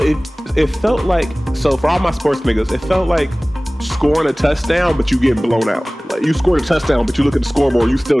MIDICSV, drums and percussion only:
0, 0, Header, 1, 2, 480
1, 0, Start_track
1, 0, Key_signature, -3, "minor"
1, 0, Tempo, 487805
1, 486, Time_signature, 4, 2, 24, 8
1, 7983, End_track
2, 0, Start_track
2, 0, Title_t, "Drums"
2, 5, Note_on_c, 9, 36, 105
2, 5, Note_on_c, 9, 39, 87
2, 7, Note_on_c, 9, 82, 51
2, 104, Note_off_c, 9, 36, 0
2, 104, Note_off_c, 9, 39, 0
2, 106, Note_off_c, 9, 82, 0
2, 133, Note_on_c, 9, 82, 25
2, 232, Note_off_c, 9, 82, 0
2, 245, Note_on_c, 9, 42, 88
2, 252, Note_on_c, 9, 82, 97
2, 344, Note_off_c, 9, 42, 0
2, 350, Note_off_c, 9, 82, 0
2, 378, Note_on_c, 9, 42, 37
2, 381, Note_on_c, 9, 82, 35
2, 476, Note_off_c, 9, 42, 0
2, 480, Note_off_c, 9, 82, 0
2, 484, Note_on_c, 9, 82, 51
2, 485, Note_on_c, 9, 36, 115
2, 582, Note_off_c, 9, 82, 0
2, 584, Note_off_c, 9, 36, 0
2, 613, Note_on_c, 9, 82, 23
2, 711, Note_off_c, 9, 82, 0
2, 725, Note_on_c, 9, 42, 89
2, 725, Note_on_c, 9, 77, 73
2, 725, Note_on_c, 9, 82, 81
2, 823, Note_off_c, 9, 42, 0
2, 823, Note_off_c, 9, 82, 0
2, 824, Note_off_c, 9, 77, 0
2, 858, Note_on_c, 9, 42, 34
2, 866, Note_on_c, 9, 82, 40
2, 956, Note_off_c, 9, 42, 0
2, 964, Note_off_c, 9, 82, 0
2, 965, Note_on_c, 9, 36, 103
2, 965, Note_on_c, 9, 39, 88
2, 972, Note_on_c, 9, 82, 53
2, 1064, Note_off_c, 9, 36, 0
2, 1064, Note_off_c, 9, 39, 0
2, 1070, Note_off_c, 9, 82, 0
2, 1094, Note_on_c, 9, 82, 26
2, 1193, Note_off_c, 9, 82, 0
2, 1204, Note_on_c, 9, 82, 85
2, 1205, Note_on_c, 9, 42, 91
2, 1303, Note_off_c, 9, 42, 0
2, 1303, Note_off_c, 9, 82, 0
2, 1333, Note_on_c, 9, 82, 37
2, 1338, Note_on_c, 9, 45, 75
2, 1432, Note_off_c, 9, 82, 0
2, 1437, Note_off_c, 9, 45, 0
2, 1442, Note_on_c, 9, 82, 51
2, 1445, Note_on_c, 9, 36, 113
2, 1540, Note_off_c, 9, 82, 0
2, 1544, Note_off_c, 9, 36, 0
2, 1578, Note_on_c, 9, 45, 87
2, 1582, Note_on_c, 9, 82, 24
2, 1677, Note_off_c, 9, 45, 0
2, 1681, Note_off_c, 9, 82, 0
2, 1685, Note_on_c, 9, 42, 88
2, 1686, Note_on_c, 9, 77, 55
2, 1690, Note_on_c, 9, 82, 90
2, 1784, Note_off_c, 9, 42, 0
2, 1785, Note_off_c, 9, 77, 0
2, 1789, Note_off_c, 9, 82, 0
2, 1818, Note_on_c, 9, 82, 36
2, 1916, Note_off_c, 9, 82, 0
2, 1920, Note_on_c, 9, 82, 55
2, 1925, Note_on_c, 9, 36, 99
2, 1925, Note_on_c, 9, 39, 88
2, 2019, Note_off_c, 9, 82, 0
2, 2024, Note_off_c, 9, 36, 0
2, 2024, Note_off_c, 9, 39, 0
2, 2053, Note_on_c, 9, 82, 25
2, 2152, Note_off_c, 9, 82, 0
2, 2166, Note_on_c, 9, 42, 85
2, 2166, Note_on_c, 9, 77, 74
2, 2171, Note_on_c, 9, 82, 86
2, 2264, Note_off_c, 9, 42, 0
2, 2264, Note_off_c, 9, 77, 0
2, 2269, Note_off_c, 9, 82, 0
2, 2297, Note_on_c, 9, 82, 39
2, 2298, Note_on_c, 9, 42, 36
2, 2396, Note_off_c, 9, 82, 0
2, 2397, Note_off_c, 9, 42, 0
2, 2406, Note_on_c, 9, 36, 112
2, 2410, Note_on_c, 9, 82, 52
2, 2504, Note_off_c, 9, 36, 0
2, 2509, Note_off_c, 9, 82, 0
2, 2538, Note_on_c, 9, 82, 23
2, 2637, Note_off_c, 9, 82, 0
2, 2646, Note_on_c, 9, 42, 85
2, 2646, Note_on_c, 9, 77, 75
2, 2654, Note_on_c, 9, 82, 94
2, 2744, Note_off_c, 9, 42, 0
2, 2744, Note_off_c, 9, 77, 0
2, 2752, Note_off_c, 9, 82, 0
2, 2778, Note_on_c, 9, 42, 35
2, 2783, Note_on_c, 9, 82, 38
2, 2877, Note_off_c, 9, 42, 0
2, 2880, Note_off_c, 9, 82, 0
2, 2880, Note_on_c, 9, 82, 43
2, 2886, Note_on_c, 9, 36, 101
2, 2886, Note_on_c, 9, 39, 90
2, 2978, Note_off_c, 9, 82, 0
2, 2984, Note_off_c, 9, 36, 0
2, 2984, Note_off_c, 9, 39, 0
2, 3018, Note_on_c, 9, 82, 25
2, 3116, Note_off_c, 9, 82, 0
2, 3126, Note_on_c, 9, 42, 86
2, 3133, Note_on_c, 9, 82, 88
2, 3224, Note_off_c, 9, 42, 0
2, 3231, Note_off_c, 9, 82, 0
2, 3258, Note_on_c, 9, 45, 77
2, 3259, Note_on_c, 9, 82, 35
2, 3357, Note_off_c, 9, 45, 0
2, 3358, Note_off_c, 9, 82, 0
2, 3366, Note_on_c, 9, 36, 108
2, 3369, Note_on_c, 9, 82, 47
2, 3464, Note_off_c, 9, 36, 0
2, 3468, Note_off_c, 9, 82, 0
2, 3496, Note_on_c, 9, 82, 23
2, 3498, Note_on_c, 9, 77, 67
2, 3594, Note_off_c, 9, 82, 0
2, 3597, Note_off_c, 9, 77, 0
2, 3598, Note_on_c, 9, 82, 92
2, 3605, Note_on_c, 9, 42, 89
2, 3606, Note_on_c, 9, 77, 54
2, 3696, Note_off_c, 9, 82, 0
2, 3704, Note_off_c, 9, 42, 0
2, 3704, Note_off_c, 9, 77, 0
2, 3742, Note_on_c, 9, 82, 34
2, 3840, Note_off_c, 9, 82, 0
2, 3845, Note_on_c, 9, 39, 91
2, 3845, Note_on_c, 9, 82, 53
2, 3846, Note_on_c, 9, 36, 101
2, 3944, Note_off_c, 9, 36, 0
2, 3944, Note_off_c, 9, 39, 0
2, 3944, Note_off_c, 9, 82, 0
2, 3981, Note_on_c, 9, 82, 24
2, 4079, Note_off_c, 9, 82, 0
2, 4085, Note_on_c, 9, 42, 84
2, 4086, Note_on_c, 9, 82, 92
2, 4184, Note_off_c, 9, 42, 0
2, 4184, Note_off_c, 9, 82, 0
2, 4211, Note_on_c, 9, 82, 39
2, 4218, Note_on_c, 9, 42, 35
2, 4310, Note_off_c, 9, 82, 0
2, 4316, Note_off_c, 9, 42, 0
2, 4325, Note_on_c, 9, 36, 112
2, 4326, Note_on_c, 9, 82, 52
2, 4424, Note_off_c, 9, 36, 0
2, 4424, Note_off_c, 9, 82, 0
2, 4460, Note_on_c, 9, 82, 25
2, 4559, Note_off_c, 9, 82, 0
2, 4565, Note_on_c, 9, 42, 88
2, 4566, Note_on_c, 9, 77, 76
2, 4573, Note_on_c, 9, 82, 84
2, 4664, Note_off_c, 9, 42, 0
2, 4664, Note_off_c, 9, 77, 0
2, 4672, Note_off_c, 9, 82, 0
2, 4695, Note_on_c, 9, 82, 36
2, 4698, Note_on_c, 9, 42, 35
2, 4794, Note_off_c, 9, 82, 0
2, 4796, Note_off_c, 9, 42, 0
2, 4805, Note_on_c, 9, 36, 100
2, 4805, Note_on_c, 9, 39, 94
2, 4812, Note_on_c, 9, 82, 48
2, 4904, Note_off_c, 9, 36, 0
2, 4904, Note_off_c, 9, 39, 0
2, 4911, Note_off_c, 9, 82, 0
2, 4941, Note_on_c, 9, 82, 26
2, 5039, Note_off_c, 9, 82, 0
2, 5041, Note_on_c, 9, 82, 86
2, 5046, Note_on_c, 9, 42, 90
2, 5139, Note_off_c, 9, 82, 0
2, 5144, Note_off_c, 9, 42, 0
2, 5177, Note_on_c, 9, 82, 35
2, 5178, Note_on_c, 9, 45, 81
2, 5276, Note_off_c, 9, 45, 0
2, 5276, Note_off_c, 9, 82, 0
2, 5284, Note_on_c, 9, 82, 46
2, 5382, Note_off_c, 9, 82, 0
2, 5413, Note_on_c, 9, 82, 27
2, 5417, Note_on_c, 9, 45, 91
2, 5511, Note_off_c, 9, 82, 0
2, 5516, Note_off_c, 9, 45, 0
2, 5525, Note_on_c, 9, 77, 54
2, 5526, Note_on_c, 9, 42, 87
2, 5527, Note_on_c, 9, 82, 81
2, 5624, Note_off_c, 9, 42, 0
2, 5624, Note_off_c, 9, 77, 0
2, 5626, Note_off_c, 9, 82, 0
2, 5649, Note_on_c, 9, 82, 42
2, 5748, Note_off_c, 9, 82, 0
2, 5764, Note_on_c, 9, 82, 49
2, 5766, Note_on_c, 9, 39, 94
2, 5862, Note_off_c, 9, 82, 0
2, 5864, Note_off_c, 9, 39, 0
2, 5894, Note_on_c, 9, 82, 26
2, 5898, Note_on_c, 9, 37, 52
2, 5992, Note_off_c, 9, 82, 0
2, 5997, Note_off_c, 9, 37, 0
2, 6005, Note_on_c, 9, 77, 77
2, 6005, Note_on_c, 9, 82, 81
2, 6006, Note_on_c, 9, 37, 77
2, 6006, Note_on_c, 9, 42, 85
2, 6104, Note_off_c, 9, 37, 0
2, 6104, Note_off_c, 9, 42, 0
2, 6104, Note_off_c, 9, 77, 0
2, 6104, Note_off_c, 9, 82, 0
2, 6139, Note_on_c, 9, 37, 78
2, 6139, Note_on_c, 9, 42, 35
2, 6144, Note_on_c, 9, 82, 33
2, 6237, Note_off_c, 9, 37, 0
2, 6237, Note_off_c, 9, 42, 0
2, 6242, Note_off_c, 9, 82, 0
2, 6244, Note_on_c, 9, 82, 54
2, 6246, Note_on_c, 9, 36, 118
2, 6343, Note_off_c, 9, 82, 0
2, 6344, Note_off_c, 9, 36, 0
2, 6372, Note_on_c, 9, 82, 28
2, 6470, Note_off_c, 9, 82, 0
2, 6482, Note_on_c, 9, 82, 94
2, 6485, Note_on_c, 9, 77, 77
2, 6486, Note_on_c, 9, 42, 91
2, 6581, Note_off_c, 9, 82, 0
2, 6584, Note_off_c, 9, 42, 0
2, 6584, Note_off_c, 9, 77, 0
2, 6618, Note_on_c, 9, 42, 36
2, 6619, Note_on_c, 9, 82, 39
2, 6717, Note_off_c, 9, 42, 0
2, 6717, Note_off_c, 9, 82, 0
2, 6726, Note_on_c, 9, 36, 104
2, 6726, Note_on_c, 9, 39, 95
2, 6726, Note_on_c, 9, 82, 51
2, 6824, Note_off_c, 9, 36, 0
2, 6824, Note_off_c, 9, 39, 0
2, 6825, Note_off_c, 9, 82, 0
2, 6857, Note_on_c, 9, 82, 23
2, 6956, Note_off_c, 9, 82, 0
2, 6966, Note_on_c, 9, 42, 94
2, 6970, Note_on_c, 9, 82, 95
2, 7064, Note_off_c, 9, 42, 0
2, 7069, Note_off_c, 9, 82, 0
2, 7098, Note_on_c, 9, 45, 82
2, 7098, Note_on_c, 9, 82, 37
2, 7196, Note_off_c, 9, 45, 0
2, 7196, Note_off_c, 9, 82, 0
2, 7204, Note_on_c, 9, 82, 56
2, 7206, Note_on_c, 9, 36, 117
2, 7303, Note_off_c, 9, 82, 0
2, 7304, Note_off_c, 9, 36, 0
2, 7337, Note_on_c, 9, 82, 25
2, 7338, Note_on_c, 9, 77, 68
2, 7435, Note_off_c, 9, 82, 0
2, 7436, Note_off_c, 9, 77, 0
2, 7444, Note_on_c, 9, 82, 93
2, 7446, Note_on_c, 9, 42, 95
2, 7446, Note_on_c, 9, 77, 55
2, 7542, Note_off_c, 9, 82, 0
2, 7544, Note_off_c, 9, 42, 0
2, 7544, Note_off_c, 9, 77, 0
2, 7576, Note_on_c, 9, 82, 40
2, 7674, Note_off_c, 9, 82, 0
2, 7683, Note_on_c, 9, 82, 55
2, 7686, Note_on_c, 9, 36, 107
2, 7686, Note_on_c, 9, 39, 98
2, 7781, Note_off_c, 9, 82, 0
2, 7784, Note_off_c, 9, 36, 0
2, 7784, Note_off_c, 9, 39, 0
2, 7823, Note_on_c, 9, 82, 26
2, 7921, Note_off_c, 9, 82, 0
2, 7921, Note_on_c, 9, 82, 83
2, 7926, Note_on_c, 9, 42, 88
2, 7983, Note_off_c, 9, 42, 0
2, 7983, Note_off_c, 9, 82, 0
2, 7983, End_track
0, 0, End_of_file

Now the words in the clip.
it it felt like so for all my sports niggas, it felt like scoring a touchdown, but you getting blown out. Like you scored a touchdown, but you look at the scoreboard, you still